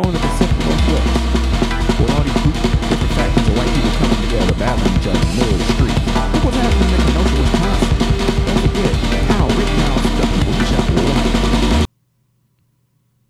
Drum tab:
RD |x-x-x-x-x-x-x--x|--x-x-x-xx-xx-xx|x-x-x-x-x-x-x-x-|x-x-x-x---x-xx-x|
HH |----------------|----------------|----------------|--------o-------|
SD |-oo-o-oo-o-oooo-|oo-oo-o-oo-oo-oo|-oo-o-oo-o-ooo-o|-oooo--o--o-oo-o|
BD |o----o----------|-----o-o--o--o--|o----o----------|o----o--o--o--o-|

RD |x-x-x-x-x-x-x--x|--x-x-x-xx-xx-xx|x-x-x-x-x-x-x-x-|x-x-x-xxxxxxxxxx|
HH |----------------|----------------|----------------|----------------|
SD |-oo-o-oo-o-oooo-|oo-oo-o-oo-oo-oo|-oo-o-oo-o-ooooo|-oooo-oooooooooo|
BD |o----o----------|-----o-o--o--o--|o----o----------|o----o----------|